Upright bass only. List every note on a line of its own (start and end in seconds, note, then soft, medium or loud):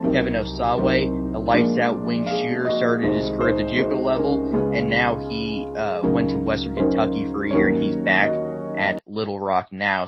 0.04 0.66 C2 medium
0.78 1.55 C2 medium
1.55 2.79 A#1 medium
3.03 3.66 C2 medium
3.77 4.53 C2 medium
4.53 5.78 C#2 medium
6.04 6.77 C#2 medium
6.77 7.52 D2 medium
7.52 8.77 D#2 medium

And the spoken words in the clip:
Kevin Osawe, a lights out wing shooter, started his career at the JUCO level. and now he uh, went to Western Kentucky for a year, and he's back at Little Rock now.